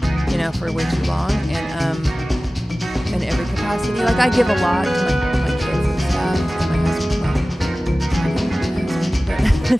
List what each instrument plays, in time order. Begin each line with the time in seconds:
0.02 fingered electric bass C#2, clean electric guitar E3 B3 D#4 G#4, muted clean electric guitar stroke, kick, closed hi-hat, shekere
0.16 clean electric guitar B3 D#4 G#4, claves, shekere
0.27 fingered electric bass C#3, clean electric guitar G#3, muted clean electric guitar stroke, kick, snare, closed hi-hat, shekere
0.43 muted fingered electric bass stroke, shekere
0.53 fingered electric bass B1, muted clean electric guitar stroke, closed hi-hat, shekere
0.67 clean electric guitar G#3, muted clean electric guitar stroke, claves, shekere
0.78 clean electric guitar E3 B3 D#4 G#4, open hi-hat, shekere
0.92 fingered electric bass C#2, muted clean electric guitar stroke, snare, closed hi-hat, shekere
1.03 clean electric guitar C#3, closed hi-hat, claves, shekere
1.18 muted clean electric guitar stroke, closed hi-hat, shekere
1.29 fingered electric bass C#2, clean electric guitar E3 B3 D#4 G#4, kick, snare, closed hi-hat, claves, shekere
1.43 clean electric guitar D#3, muted clean electric guitar stroke, closed hi-hat, shekere
1.54 clean electric guitar E3 B3 D#4 G#4, closed hi-hat, shekere
1.68 closed hi-hat, shekere
1.80 fingered electric bass C#3, muted clean electric guitar stroke, closed hi-hat, claves, shekere
1.93 clean electric guitar F#3, muted clean electric guitar stroke, closed hi-hat, shekere
2.04 fingered electric bass B1, clean electric guitar F#3 A#3 D#4 F#4, kick, snare, closed hi-hat, shekere
2.18 clean electric guitar D#3 F#4, closed hi-hat, claves, shekere
2.22 clean electric guitar A#3 D#4
2.30 fingered electric bass B2, clean electric guitar F#3, muted clean electric guitar stroke, kick, snare, closed hi-hat, shekere
2.44 muted fingered electric bass stroke, kick, closed hi-hat, shekere
2.56 fingered electric bass A#1, muted clean electric guitar stroke, closed hi-hat, shekere
2.69 clean electric guitar E3, muted clean electric guitar stroke, closed hi-hat, claves, shekere
2.80 clean electric guitar F#3 D#4 F#4, muted clean electric guitar stroke, open hi-hat, shekere
2.94 fingered electric bass B1, muted clean electric guitar stroke, kick, snare, closed hi-hat, shekere
3.06 clean electric guitar G#3, closed hi-hat, claves, shekere
3.19 muted clean electric guitar stroke, closed hi-hat, shekere
3.30 fingered electric bass B1, clean electric guitar F#3 A#3 D#4 F#4, kick, snare, closed hi-hat, claves, shekere
3.45 muted clean electric guitar stroke, snare, closed hi-hat, shekere
3.56 clean electric guitar D#3 F#3 A#3 D#4 F#4, trombone G#3, alto saxophone G#4, closed hi-hat, shekere
3.71 shekere
3.83 fingered electric bass B2, clean electric guitar F#3, muted clean electric guitar stroke, closed hi-hat, claves, shekere
3.96 trombone F#3, alto saxophone F#4, muted clean electric guitar stroke, shekere
4.07 fingered electric bass F#2, clean electric guitar E3 B3 C#4 G#4, kick, closed hi-hat, shekere
4.21 reed electric piano B3 E4 G#4, muted clean electric guitar stroke, claves
4.31 clean electric guitar G#3, muted clean electric guitar stroke, snare, closed hi-hat, shekere
4.45 fingered electric bass F#2, clean electric guitar B3 C#4 G#4, alto saxophone C#5, snare, shekere
4.52 trombone C#4
4.57 reed electric piano B3 E4 G#4, closed hi-hat, shekere
4.70 fingered electric bass F#2, clean electric guitar G#3, muted clean electric guitar stroke, claves
4.82 clean electric guitar E3 B3 C#4 G#4, alto saxophone B4, open hi-hat, shekere
4.86 trombone B3
4.96 muted clean electric guitar stroke, closed hi-hat, shekere
5.08 fingered electric bass C#2, clean electric guitar C#3, muted clean electric guitar stroke, kick, closed hi-hat, claves, shekere
5.21 clean electric guitar F3 B3 D#4 A#4, muted fingered electric bass stroke, kick
5.33 fingered electric bass C#2, muted clean electric guitar stroke, kick, snare, closed hi-hat, claves
5.47 clean electric guitar D#3, alto saxophone B4, snare, closed hi-hat, shekere
5.52 trombone B3
5.58 reed electric piano B3 D#4 F4 A#4, clean electric guitar B3 D#4 A#4, alto saxophone G#4, muted clean electric guitar stroke, closed hi-hat, shekere
5.63 trombone G#3
5.73 fingered electric bass C#2, clean electric guitar F3, muted clean electric guitar stroke, shekere
5.83 muted clean electric guitar stroke, kick, open hi-hat, claves
5.97 fingered electric bass C#2, clean electric guitar F#3 B3 D#4 A#4, snare, closed hi-hat, shekere
6.01 trombone F3, alto saxophone F4
6.08 fingered electric bass F#2, clean electric guitar E3 B3 C#4 G#4, kick, closed hi-hat, shekere
6.14 trombone F#3, alto saxophone F#4
6.23 clean electric guitar E3, reed electric piano B3 E4 G#4, muted clean electric guitar stroke, claves
6.33 fingered electric bass E2, clean electric guitar F#3, muted clean electric guitar stroke, snare, closed hi-hat, shekere
6.39 trombone G#3, alto saxophone G#4
6.48 clean electric guitar E3 B3 C#4 G#4, snare, closed hi-hat, shekere
6.59 fingered electric bass E2, reed electric piano B3 E4 G#4, closed hi-hat, shekere
6.74 clean electric guitar E3, muted clean electric guitar stroke, kick, claves
6.85 clean electric guitar E3 F#3 B3 C#4 G#4, open hi-hat, shekere
6.99 fingered electric bass F#2, muted clean electric guitar stroke, closed hi-hat, shekere
7.09 clean electric guitar G#3, muted clean electric guitar stroke, muted fingered electric bass stroke, kick, closed hi-hat, claves, shekere
7.24 fingered electric bass C#2, clean electric guitar F3 B3 A#4, kick
7.35 clean electric guitar F3, muted clean electric guitar stroke, kick, snare, closed hi-hat, claves
7.49 muted fingered electric bass stroke, snare, shekere
7.60 fingered electric bass F2, clean electric guitar C#3 F3 B3 D#4 A#4, reed electric piano B3 D#4 F4 A#4, snare, closed hi-hat, shekere
7.75 muted clean electric guitar stroke, shekere
7.86 fingered electric bass C#2, clean electric guitar F3, muted clean electric guitar stroke, kick, closed hi-hat, claves
8.00 clean electric guitar B3 D#4 A#4, closed hi-hat, shekere
8.10 fingered electric bass F#2, clean electric guitar E3 B3 C#4 G#4, kick, closed hi-hat, shekere
8.24 reed electric piano B3 E4 G#4, muted clean electric guitar stroke, claves
8.36 clean electric guitar G#3, muted clean electric guitar stroke, snare, closed hi-hat, shekere
8.51 fingered electric bass F#2, clean electric guitar E3 B3 C#4 G#4, snare, shekere
8.61 reed electric piano B3 E4 F#4, closed hi-hat, shekere
8.76 fingered electric bass F#2, clean electric guitar G#3, muted clean electric guitar stroke, claves
8.87 clean electric guitar E3 B3 C#4, snare, open hi-hat, shekere
9.01 muted clean electric guitar stroke, closed hi-hat, shekere
9.12 fingered electric bass C#2, clean electric guitar C#3, muted clean electric guitar stroke, kick, closed hi-hat, claves, shekere
9.27 clean electric guitar F3 B3 D#4 A#4, kick
9.39 fingered electric bass C#2, muted clean electric guitar stroke, kick, snare, closed hi-hat, claves
9.52 clean electric guitar D#3, snare, closed hi-hat, shekere
9.61 clean electric guitar F3 B3 D#4 A#4, reed electric piano B3 D#4 F4 A#4, snare, closed hi-hat, shekere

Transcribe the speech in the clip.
you know, for way too long, and um, in every capacity. Like I give a lot to my to my kids and stuff, and my husband. Well, probably give more to my husband, but